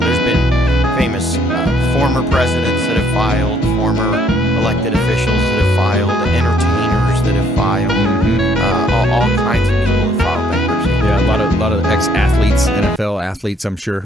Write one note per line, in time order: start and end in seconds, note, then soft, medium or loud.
0.00 0.15 E2 medium
0.00 0.16 E2 loud
0.00 0.17 C#3 loud
0.00 0.17 E3 medium
0.00 0.18 G#3 medium
0.00 0.18 B3 medium
0.00 0.16 E4 medium
0.00 0.49 B4 loud
0.17 0.32 E2 medium
0.17 0.33 C#3 medium
0.17 0.33 E3 soft
0.17 0.34 G#3 medium
0.17 0.34 B3 soft
0.17 0.34 E4 medium
0.34 0.80 B1 medium
0.34 0.63 E2 medium
0.34 0.50 E2 medium
0.34 0.64 B2 medium
0.34 0.51 B2 medium
0.34 0.51 E3 medium
0.34 0.51 G#3 medium
0.34 0.50 B3 medium
0.34 0.49 E4 medium
0.50 0.65 E3 soft
0.50 0.66 G#3 medium
0.50 0.67 B3 medium
0.50 0.67 E4 medium
0.50 0.69 D5 loud
0.66 0.82 E2 medium
0.66 0.82 C#3 medium
0.66 0.83 E3 medium
0.66 0.84 G#3 medium
0.66 0.83 B3 medium
0.66 0.82 E4 medium
0.66 0.83 B4 loud
0.83 0.98 E2 medium
0.83 0.98 C#3 medium
0.83 0.99 E3 soft
0.83 1.00 G#3 soft
0.83 1.00 B3 medium
0.83 1.00 E4 medium
0.83 1.00 G#4 loud
0.99 1.46 E2 medium
0.99 1.16 E2 medium
0.99 1.29 E2 medium
0.99 1.30 B2 loud
0.99 1.16 B2 medium
0.99 1.17 E3 medium
0.99 1.17 G#3 medium
0.99 1.16 B3 medium
0.99 1.15 E4 medium
1.16 1.32 E3 soft
1.16 1.33 G#3 medium
1.16 1.33 B3 medium
1.16 1.33 E4 medium
1.32 1.49 E2 medium
1.32 1.48 E2 medium
1.32 1.49 B2 medium
1.32 1.48 C#3 loud
1.32 1.49 E3 medium
1.32 1.50 G#3 medium
1.32 1.49 B3 medium
1.32 1.48 E4 loud
1.49 1.64 E2 medium
1.49 1.64 C#3 medium
1.49 1.64 E3 soft
1.49 1.65 G#3 soft
1.49 1.66 B3 soft
1.49 1.65 E4 soft
1.49 1.65 E4 loud
1.65 2.12 B1 medium
1.65 1.95 E2 medium
1.65 1.95 B2 medium
1.65 1.82 E3 medium
1.65 1.82 G#3 medium
1.65 1.82 B3 medium
1.65 1.80 E4 medium
1.65 2.14 B4 medium
1.82 1.98 E3 medium
1.82 1.99 G#3 medium
1.82 1.99 B3 medium
1.82 1.98 E4 medium
1.98 2.13 E2 medium
1.98 2.15 E2 medium
1.98 2.15 B2 medium
1.98 2.13 C#3 medium
1.98 2.15 E3 medium
1.98 2.16 G#3 medium
1.98 2.15 B3 medium
1.98 2.14 E4 medium
2.14 2.29 E2 medium
2.14 2.30 C#3 medium
2.14 2.31 E3 soft
2.14 2.31 G#3 medium
2.14 2.31 B3 medium
2.14 2.31 E4 medium
2.31 2.47 E2 medium
2.31 2.61 E2 medium
2.31 2.77 E2 medium
2.31 2.61 B2 medium
2.31 2.48 B2 medium
2.31 2.48 E3 medium
2.31 2.48 G#3 medium
2.31 2.47 B3 medium
2.31 2.46 E4 medium
2.31 2.63 B4 loud
2.48 2.64 E3 soft
2.48 2.65 G#3 soft
2.48 2.65 B3 soft
2.48 2.64 E4 medium
2.64 2.79 E2 medium
2.64 2.81 E2 medium
2.64 2.81 B2 medium
2.64 2.79 C#3 medium
2.64 2.81 E3 medium
2.64 2.81 G#3 medium
2.64 2.80 B3 medium
2.64 2.79 E4 medium
2.64 3.28 B4 medium
2.80 2.95 E2 medium
2.80 2.96 C#3 medium
2.80 2.95 E3 soft
2.80 2.96 G#3 soft
2.80 2.97 B3 medium
2.80 2.97 E4 medium
2.96 3.43 B1 medium
2.96 3.27 E2 medium
2.96 3.27 B2 medium
2.96 3.13 E3 medium
2.96 3.14 G#3 medium
2.96 3.13 B3 medium
2.96 3.11 E4 medium
3.13 3.29 E3 soft
3.13 3.30 G#3 medium
3.13 3.30 B3 medium
3.13 3.29 E4 medium
3.29 3.46 E2 loud
3.29 3.44 E2 medium
3.29 3.46 B2 medium
3.29 3.45 C#3 loud
3.29 3.47 E3 medium
3.29 3.46 G#3 loud
3.29 3.45 B3 loud
3.29 3.44 E4 loud
3.45 3.61 E2 medium
3.45 3.61 C#3 medium
3.45 3.61 E3 soft
3.45 3.62 G#3 soft
3.45 3.63 B3 medium
3.45 3.62 E4 medium
3.62 4.09 A1 medium
3.62 3.79 A2 medium
3.62 3.92 A2 medium
3.62 3.79 E3 medium
3.62 3.93 E3 loud
3.62 3.79 A3 medium
3.62 3.79 C#4 medium
3.62 3.77 E4 loud
3.78 3.95 A3 soft
3.78 3.95 C#4 medium
3.78 3.95 E4 medium
3.95 4.12 A2 medium
3.95 4.10 A2 medium
3.95 4.12 E3 medium
3.95 4.11 F#3 medium
3.95 4.12 A3 medium
3.95 4.12 C#4 loud
3.95 4.10 E4 medium
4.11 4.27 A2 medium
4.11 4.27 F#3 loud
4.11 4.27 A3 soft
4.11 4.28 C#4 soft
4.11 4.28 E4 medium
4.11 4.28 E4 loud
4.27 4.75 E1 medium
4.27 4.58 A2 medium
4.27 4.44 E3 medium
4.27 4.58 E3 loud
4.27 4.45 A3 medium
4.27 4.45 C#4 medium
4.27 4.43 E4 medium
4.27 4.76 B4 loud
4.44 4.61 A3 soft
4.44 4.62 C#4 medium
4.44 4.61 E4 medium
4.61 4.76 A2 medium
4.61 4.78 A2 medium
4.61 4.78 E3 medium
4.61 4.76 F#3 medium
4.61 4.78 A3 medium
4.61 4.78 C#4 medium
4.61 4.76 E4 medium
4.77 4.92 A2 medium
4.77 4.93 F#3 medium
4.77 4.94 A3 soft
4.77 4.95 C#4 medium
4.77 4.94 E4 medium
4.93 5.40 B1 loud
4.93 5.23 B2 medium
4.93 5.10 B2 medium
4.93 5.11 D#3 medium
4.93 5.24 F#3 medium
4.93 5.11 A3 medium
4.93 5.11 B3 loud
4.93 5.09 F#4 medium
4.93 5.26 B4 loud
5.10 5.27 A3 soft
5.10 5.27 B3 medium
5.10 5.27 F#4 medium
5.27 5.42 B2 loud
5.27 5.43 B2 medium
5.27 5.44 D#3 medium
5.27 5.42 G#3 loud
5.27 5.44 A3 medium
5.27 5.43 B3 medium
5.27 5.41 F#4 medium
5.27 5.91 B4 loud
5.43 5.58 B2 medium
5.43 5.58 G#3 medium
5.43 5.59 A3 soft
5.43 5.60 B3 soft
5.43 5.59 F#4 medium
5.59 6.06 F#2 medium
5.59 5.89 B2 medium
5.59 5.76 D#3 medium
5.59 5.90 F#3 medium
5.59 5.76 A3 medium
5.59 5.76 B3 medium
5.59 5.74 F#4 medium
5.76 5.92 A3 medium
5.76 5.92 B3 soft
5.76 5.92 F#4 medium
5.92 6.09 B2 medium
5.92 6.07 B2 medium
5.92 6.09 D#3 loud
5.92 6.08 G#3 medium
5.92 6.09 A3 loud
5.92 6.09 B3 medium
5.92 6.07 F#4 loud
6.08 6.23 B2 medium
6.08 6.24 G#3 medium
6.08 6.26 A3 soft
6.08 6.25 B3 soft
6.08 6.25 F#4 medium
6.08 6.26 G#4 loud
6.25 6.42 E2 medium
6.25 6.55 E2 medium
6.25 6.71 E2 medium
6.25 6.42 B2 medium
6.25 6.55 B2 medium
6.25 6.42 E3 medium
6.25 6.42 G#3 medium
6.25 6.41 B3 medium
6.25 6.40 E4 medium
6.25 6.43 B4 loud
6.41 6.58 E3 soft
6.41 6.58 G#3 soft
6.41 6.59 B3 medium
6.41 6.58 E4 medium
6.41 6.58 G#4 loud
6.58 6.73 E2 medium
6.58 6.75 E2 medium
6.58 6.75 B2 medium
6.58 6.73 C#3 medium
6.58 6.75 E3 medium
6.58 6.75 G#3 medium
6.58 6.74 B3 medium
6.58 6.73 E4 medium
6.58 7.22 G#4 loud
6.74 6.89 E2 medium
6.74 6.90 C#3 medium
6.74 6.89 E3 soft
6.74 6.91 G#3 soft
6.74 6.91 B3 soft
6.74 6.91 E4 medium
6.90 7.37 B1 medium
6.90 7.20 E2 medium
6.90 7.21 B2 medium
6.90 7.07 E3 medium
6.90 7.08 G#3 medium
6.90 7.07 B3 medium
6.90 7.05 E4 medium
7.07 7.23 E3 medium
7.07 7.24 G#3 medium
7.07 7.24 B3 medium
7.07 7.24 E4 medium
7.23 7.38 E2 medium
7.23 7.40 E2 medium
7.23 7.41 B2 loud
7.23 7.39 C#3 medium
7.23 7.41 E3 medium
7.23 7.41 G#3 loud
7.23 7.40 B3 loud
7.23 7.38 E4 medium
7.40 7.55 E2 medium
7.40 7.55 C#3 medium
7.40 7.56 E3 medium
7.40 7.57 G#3 medium
7.40 7.57 B3 medium
7.40 7.57 E4 medium
7.56 8.03 A1 medium
7.56 7.73 A2 medium
7.56 7.86 A2 medium
7.56 7.73 E3 loud
7.56 7.86 E3 medium
7.56 7.74 A3 medium
7.56 7.73 C#4 loud
7.56 7.71 E4 medium
7.72 7.89 A3 medium
7.72 7.90 C#4 medium
7.72 7.89 E4 medium
7.89 8.06 A2 medium
7.89 8.04 A2 medium
7.89 8.06 E3 medium
7.89 8.04 F#3 loud
7.89 8.06 A3 medium
7.89 8.06 C#4 medium
7.89 8.04 E4 medium
7.89 8.07 B4 loud
8.05 8.21 A2 medium
8.05 8.21 F#3 medium
8.05 8.22 A3 soft
8.05 8.22 C#4 medium
8.05 8.22 E4 medium
8.05 8.23 G#4 loud
8.21 8.68 E1 medium
8.21 8.52 A2 medium
8.21 8.38 E3 medium
8.21 8.52 E3 loud
8.21 8.39 A3 medium
8.21 8.39 C#4 medium
8.21 8.37 E4 medium
8.21 8.38 B4 medium
8.38 8.55 A3 medium
8.38 8.56 C#4 soft
8.38 8.55 E4 medium
8.38 8.55 C#5 loud
8.55 8.70 A2 medium
8.55 8.72 A2 medium
8.55 8.72 E3 medium
8.55 8.70 F#3 medium
8.55 8.72 A3 medium
8.55 8.71 C#4 medium
8.55 8.70 E4 loud
8.55 8.74 B4 loud
8.71 8.86 A2 medium
8.71 8.86 F#3 medium
8.71 8.87 A3 soft
8.71 8.88 C#4 soft
8.71 8.88 E4 medium
8.71 8.88 G#4 loud
8.87 9.34 B1 medium
8.87 9.17 B2 medium
8.87 9.04 B2 medium
8.87 9.05 D#3 medium
8.87 9.17 F#3 medium
8.87 9.05 A3 medium
8.87 9.04 B3 medium
8.87 9.03 F#4 medium
8.87 9.06 B4 loud
9.04 9.20 A3 soft
9.04 9.21 B3 soft
9.04 9.21 F#4 medium
9.04 9.20 C#5 loud
9.20 9.35 B2 medium
9.20 9.37 B2 medium
9.20 9.38 D#3 medium
9.20 9.36 G#3 medium
9.20 9.38 A3 medium
9.20 9.37 B3 medium
9.20 9.35 F#4 medium
9.20 9.37 B4 loud
9.37 9.52 B2 medium
9.37 9.52 G#3 medium
9.37 9.53 A3 soft
9.37 9.54 B3 soft
9.37 9.53 F#4 medium
9.37 9.53 G#4 loud
9.53 10.00 F#1 medium
9.53 9.83 B2 medium
9.53 9.70 D#3 medium
9.53 9.83 F#3 medium
9.53 9.70 A3 medium
9.53 9.70 B3 medium
9.53 9.68 F#4 medium
9.53 9.71 B4 medium
9.69 9.86 A3 soft
9.69 9.86 B3 soft
9.69 9.86 F#4 medium
9.69 9.87 C#5 medium
9.86 10.03 B2 medium
9.86 10.01 B2 medium
9.86 10.03 D#3 medium
9.86 10.01 G#3 medium
9.86 10.03 A3 medium
9.86 10.02 B3 medium
9.86 10.01 F#4 medium
9.86 10.02 B4 loud
10.02 10.17 B2 medium
10.02 10.18 G#3 medium
10.02 10.20 A3 soft
10.02 10.19 B3 soft
10.02 10.19 F#4 medium
10.19 10.36 E2 medium
10.19 10.49 E2 medium
10.19 10.65 E2 medium
10.19 10.36 B2 medium
10.19 10.49 B2 loud
10.19 10.36 E3 medium
10.19 10.36 G#3 medium
10.19 10.35 B3 medium
10.19 10.34 E4 medium
10.19 10.37 B4 loud
10.35 10.51 E3 soft
10.35 10.52 G#3 medium
10.35 10.52 B3 medium
10.35 10.52 E4 medium
10.35 10.52 G#4 loud
10.51 10.68 E2 medium
10.51 10.67 E2 medium
10.51 10.69 B2 medium
10.51 10.67 C#3 loud
10.51 10.69 E3 medium
10.51 10.69 G#3 medium
10.51 10.68 B3 medium
10.51 10.67 E4 medium
10.51 10.68 B4 loud
10.68 10.84 E2 medium
10.68 10.84 C#3 medium
10.68 10.83 E3 soft
10.68 10.84 G#3 soft
10.68 10.86 B3 medium
10.68 10.85 E4 medium
10.68 10.87 G#4 medium
10.84 11.31 B1 medium
10.84 11.15 E2 medium
10.84 11.15 B2 medium
10.84 11.01 E3 medium
10.84 11.02 G#3 medium
10.84 11.01 B3 medium
10.84 11.00 E4 medium
10.84 11.03 B4 loud
11.01 11.17 E3 soft
11.01 11.18 G#3 soft
11.01 11.18 B3 medium
11.01 11.18 E4 soft
11.01 11.19 G#4 loud
11.17 11.34 E2 medium
11.17 11.33 E2 medium
11.17 11.34 B2 medium
11.17 11.33 C#3 medium
11.17 11.35 E3 medium
11.17 11.35 G#3 medium
11.17 11.34 B3 medium
11.17 11.33 E4 medium
11.17 11.36 B4 medium
11.34 11.49 E2 medium
11.34 11.49 C#3 medium
11.34 11.50 E3 soft
11.34 11.50 G#3 medium
11.34 11.51 B3 medium
11.34 11.51 E4 medium
11.34 11.50 G#4 loud
11.50 11.67 E2 medium
11.50 11.97 E2 medium
11.50 11.81 E2 medium
11.50 11.67 B2 medium
11.50 11.81 B2 medium
11.50 11.67 E3 medium
11.50 11.67 G#3 medium
11.50 11.66 B3 medium
11.50 11.65 E4 medium
11.66 11.83 E3 soft
11.66 11.83 G#3 medium
11.66 11.84 B3 medium
11.66 11.83 E4 medium
11.83 12.00 E2 medium
11.83 11.98 E2 medium
11.83 12.00 B2 medium
11.83 11.99 C#3 medium
11.83 12.00 E3 medium
11.83 12.00 G#3 medium
11.83 11.99 B3 medium
11.83 11.98 E4 medium
11.83 12.19 G#4 loud
11.99 12.15 E2 medium
11.99 12.15 C#3 medium
11.99 12.15 E3 soft
11.99 12.16 G#3 soft
11.99 12.17 B3 medium
11.99 12.16 E4 medium
12.16 12.63 B1 medium
12.16 12.46 E2 medium
12.16 12.46 B2 medium
12.16 12.33 E3 medium
12.16 12.34 G#3 medium
12.16 12.32 B3 medium
12.16 12.31 E4 medium
12.16 12.35 F#4 medium
12.32 12.49 E3 soft
12.32 12.49 G#3 medium
12.32 12.50 B3 medium
12.32 12.49 E4 medium
12.49 12.66 E2 medium
12.49 12.64 E2 medium
12.49 12.66 B2 medium
12.49 12.64 C#3 medium
12.49 12.66 E3 medium
12.49 12.66 G#3 medium
12.49 12.65 B3 medium
12.49 12.66 C#4 medium
12.49 12.64 E4 medium
12.65 12.80 E2 medium
12.65 12.80 C#3 medium
12.65 12.81 E3 soft
12.65 12.82 G#3 soft
12.65 12.83 B3 soft
12.65 12.82 B3 medium
12.65 12.82 E4 medium
12.82 12.96 E2 medium
12.82 12.96 B2 medium
12.82 12.96 B2 loud
12.82 12.96 E3 medium
12.82 12.96 G#3 medium
12.82 12.96 B3 medium
12.82 12.96 E4 medium